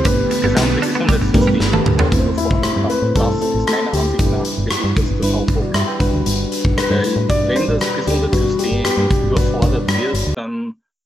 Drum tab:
HH |x-x-x-x-x-x-----|x-x-x-x-x-x-x-x-|x-x-x-x-x-x-x-x-|x-x-x-x-x-x-x-x-|
TB |----x-----------|----------------|----------------|----------------|
SD |----o-------o---|----r-------r---|----r-------r---|----r-------r---|
T1 |-------------o--|----------------|----------------|----------------|
T2 |--------------o-|----------------|----------------|----------------|
FT |---------------o|----------------|----------------|----------------|
BD |o-------o-o-----|o--o----o-------|o-----o---o---o-|---o----o-------|

HH |x-x-x-x-x-x-x-x-|
TB |----------------|
SD |----r-------r---|
T1 |----------------|
T2 |----------------|
FT |----------------|
BD |o-----o-o-o-----|